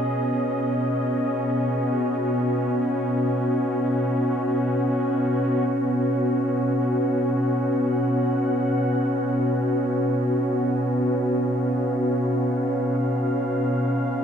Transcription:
Already playing: B2 B3 C#4 G#4 D#5
1.70 F#4
6.60 F#5
11.33 F5

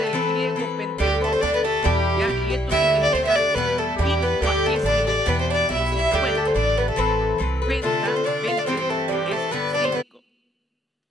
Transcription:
Already playing: D3 A3 G4
0.02 A4
0.07 A3
0.13 E3 C4 A4 B4
0.56 E3 C4 A4 B4
0.98 D2 G2 D3 G3 A3 G4
1.23 A3 A4
1.32 C4 C5
1.41 D2 G2 D3 A3 D4 G4 D5
1.54 B3 B4
1.64 D3 A3 G4 A4
1.80 B2 G3 A4
1.85 E2 E4 G4
2.28 B1 B2 G3 E4 G4
2.50 G3 E4 G4
2.69 D2 G2 D3 A3 E4 G4 E5
3.03 D4 D5
3.12 D2 G2 D3 A3 C4 G4 C5
3.23 E4 E5
3.34 A3 D4 G4 D5
3.39 D3
3.54 E2 B2 G3 B3 E4 G4 B4
3.78 A3 A4
3.96 E2 B2 G3 G4
4.01 E4 G4
4.20 B3 G4 B4
4.24 G3 E4
4.41 D2 G2 D3 G3 A3 G4
4.66 A3 A4
4.73 C4 C5
4.83 A1 G2 D3 A3 D4 D5
4.88 G4
5.06 D3 A3 D4 G4 D5
5.26 E2 B2 G3 B3 E4 G4 B4
5.39 C4 C5
5.50 D4 D5
5.69 B1 B2 G3 E4 G4 E5
5.86 E4
5.92 G3 E4 G4 E5
5.99 E4
6.11 D2 G2 D3 G3 A3 G4
6.35 A3 A4
6.45 C4 C5
6.54 A1 G2 D3 A3 D4 G4 D5
6.77 B3 A4 B4
6.88 A3 A4
6.96 A1 E3 C4 A4 B4
7.01 B4
7.07 A4
7.21 G4
7.25 A4
7.38 C2 E3 C4 A4 B4
7.62 C4 A4 B4
7.82 C3 D3 A3 F4 A4
8.05 B3 B4
8.14 C4 C5
8.24 C3 D3 A3 D4 F4 D5
8.47 D3 A3 F4 F5
8.57 D4 D5
8.66 G2 E3 C4 G4 C5
8.77 C4 C5
8.90 A3 A4
9.08 G2 E3 G3 C4 G4
9.13 G4
9.31 A3 C4 G4 A4
9.36 E3
9.51 G2 D3 B3 G4 B4
9.74 D4 D5
9.84 C4 C5
9.92 G2 D3 B3 B4
9.97 B3 G4

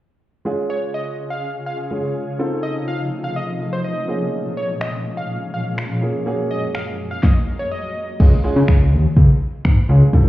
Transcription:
0.45 C#3 G#3 C#4 F4 G#4
0.70 C#5
0.94 D#5
1.30 F5
1.66 F5
1.91 G#3 C#4 F4 G#4
2.39 C3 F3 A3 C4 D#4 F4 A4
2.63 D#5
2.88 F5
3.24 F5
3.36 D#5
3.73 C5
3.84 D#5
4.08 A#2 G#3 A#3 C#4 F4 G#4
4.57 C#5
4.81 D#5, finger snap
5.17 F5
5.54 F5
5.78 finger snap
6.02 A#3 C#4 F4 G#4
6.26 A#3 C#4 F#4 G#4
6.51 D#5
6.75 F5, finger snap
7.11 F5
7.23 D#5, kick, snare
7.59 C#5
7.72 D#5
8.20 C#2 G#3 C#4 F4 G#4, kick, crash
8.44 G#3 C#4 F4 G#4
8.56 C#3
8.68 C#2, finger snap, kick
8.92 D#2
9.17 C#2, kick
9.65 G#1, finger snap, kick
9.89 C#2 G#3 C#4 F4 G#4
10.13 C2 C4 D#4 F4 A4, kick

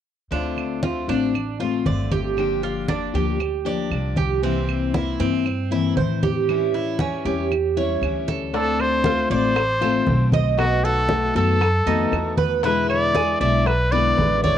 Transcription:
0.31 D2 D3 A3 C4 D4 F4, high conga
0.57 high conga, claves
0.83 D3 A3 C4 F4, high conga
1.08 A1 A3 C4 D4 F4, high conga
1.34 muted steel-string acoustic guitar stroke, high conga, claves
1.60 A3 C4 F4, high conga
1.86 G1 D3 A3 C4 F4 D5, high conga
2.11 G4, high conga
2.37 D3 F3 A#3 D4 G4, high conga, claves
2.63 F4, high conga
2.88 F3 A#3 D4 G4, high conga
3.14 D2 F3 A#3 D4 G4, high conga
3.40 muted steel-string acoustic guitar stroke, high conga, claves
3.65 F3 A#3 D4 G4 D5, high conga
3.91 C2 F3 A#3 D4 G4, high conga, claves
4.17 G4, high conga
4.42 C3 E3 A#3 C4 E4, high conga
4.68 high conga, claves
4.94 E3 A#3 C4 E4, high conga
5.20 G2 E3 A#3 C4 E4, high conga
5.46 muted steel-string acoustic guitar stroke, high conga, claves
5.71 E3 A#3 C4 E4, high conga
5.97 A2 E3 C4 E4 C5, high conga
6.23 G4, high conga
6.48 E3 G3 C#4 E4, high conga, claves
6.73 E4, high conga
6.99 E3 G3 C#4 E4, high conga
7.25 E2 G3 C#4 E4 G4, high conga
7.51 muted steel-string acoustic guitar stroke, high conga, claves
7.77 G3 C#4 E4 C#5, high conga
8.01 D2 E3 G3 C#4 E4, high conga, claves
8.28 A4, high conga
8.53 D3 A3 C4 D4 F4 A4, high bongo, high conga
8.79 C5, high bongo, high conga, claves
9.04 D3 A3 C4 F4, high bongo, high conga
9.30 A1 A3 C4 F4 C5 D5, high conga
9.55 muted steel-string acoustic guitar stroke, high bongo, high conga, claves
9.81 A3 C4 F4 A4, high bongo, high conga
10.06 B1 D3 A3 C4 F4, high bongo, low bongo, high conga
10.32 D#5, high bongo, high conga
10.58 B2 D#3 A3 B3 F#4, high bongo, high conga, claves
10.83 F#4 A4, high bongo, high conga
11.09 D#3 A3 B3 F#4, high bongo, high conga
11.35 F#2 D#3 A3 B3 F#4 A4, high conga
11.61 muted steel-string acoustic guitar stroke, high bongo, high conga, claves
11.86 F2 D#3 A3 B3 D#4 F#4, high bongo, high conga
12.12 E2 D#3 A3 B3 F#4, high bongo, low bongo, high conga, claves
12.37 B4, high bongo, high conga
12.63 B2 D3 G#3 B3 E4 B4, high bongo, high conga
12.89 D5, high bongo, high conga, claves
13.15 D3 G#3 B3 E4 G#4, high bongo, high conga
13.41 B1 D3 G#3 B3 E4 D5 E5, high conga
13.66 B4, muted steel-string acoustic guitar stroke, high bongo, high conga, claves
13.92 D3 G#3 B3 E4 B4 D5, high bongo, high conga
14.17 A1 D3 G#3 B3 E4, high bongo, low bongo, high conga
14.43 C#5 D5, high bongo, high conga

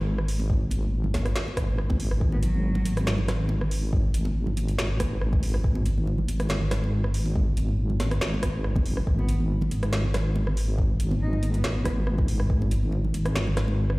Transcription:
Already playing: G#1
0.18 cross-stick
0.28 open hi-hat
0.40 muted conga
0.50 kick
0.71 G#1, closed hi-hat, muted conga
0.83 high conga
1.04 low conga
1.14 kick, snare, closed hi-hat, muted conga, high conga
1.26 cross-stick, closed hi-hat
1.36 snare
1.48 muted conga
1.57 G#1, kick, cross-stick, closed hi-hat
1.78 cross-stick
1.89 kick, muted conga, high conga
2.00 open hi-hat
2.11 cross-stick
2.21 G#1, kick
2.32 B3, muted conga
2.43 F#3, closed hi-hat
2.54 high conga
2.75 muted conga, low conga
2.85 G#1, closed hi-hat, high conga
2.97 cross-stick, closed hi-hat
3.07 snare, muted conga
3.18 low conga
3.28 cross-stick, snare, closed hi-hat, low conga
3.49 muted conga
3.61 cross-stick
3.71 open hi-hat
3.83 muted conga
3.93 kick
4.14 G#1, closed hi-hat
4.25 muted conga, high conga
4.47 low conga
4.57 closed hi-hat, muted conga, high conga
4.68 closed hi-hat
4.78 G#1, snare
5.00 kick, cross-stick, closed hi-hat, muted conga
5.21 cross-stick
5.33 kick, muted conga, high conga
5.43 G#1, open hi-hat
5.54 cross-stick
5.64 G#1, kick
5.75 muted conga
5.86 closed hi-hat
5.98 high conga
6.07 muted conga
6.18 low conga
6.28 G#1, closed hi-hat, high conga
6.40 cross-stick, closed hi-hat
6.49 snare, muted conga
6.61 low conga
6.71 cross-stick, snare, closed hi-hat, low conga
6.84 muted conga
7.04 cross-stick
7.14 open hi-hat
7.26 muted conga
7.36 kick
7.57 G#1, closed hi-hat, muted conga
7.68 high conga
7.90 low conga
8.00 snare, closed hi-hat, muted conga, high conga
8.11 cross-stick, closed hi-hat
8.21 G#1, snare
8.34 muted conga
8.43 kick, cross-stick, closed hi-hat
8.64 cross-stick
8.76 kick, muted conga, high conga
8.85 F#1, open hi-hat
8.97 cross-stick
9.07 G#1, kick
9.19 B3, muted conga
9.29 closed hi-hat
9.40 high conga
9.61 muted conga, low conga
9.71 G#1, closed hi-hat, high conga
9.83 cross-stick, closed hi-hat
9.93 snare, muted conga
10.04 low conga
10.14 cross-stick, snare, closed hi-hat, low conga
10.36 muted conga
10.47 cross-stick
10.57 open hi-hat
10.69 muted conga
10.78 kick
11.00 G#1, closed hi-hat
11.11 muted conga, high conga
11.21 D#4
11.33 low conga
11.43 closed hi-hat, muted conga, high conga
11.54 B3, closed hi-hat
11.64 G#1, snare
11.85 kick, cross-stick, closed hi-hat, muted conga
12.07 cross-stick
12.18 kick, muted conga, high conga
12.28 G#1, open hi-hat
12.40 cross-stick
12.50 G#1, kick
12.62 muted conga
12.71 closed hi-hat
12.83 high conga
12.92 muted conga
13.04 low conga
13.14 G#1, closed hi-hat, high conga
13.26 cross-stick, closed hi-hat
13.36 snare, muted conga
13.47 low conga
13.57 cross-stick, snare, closed hi-hat, low conga
13.68 muted conga
13.90 cross-stick

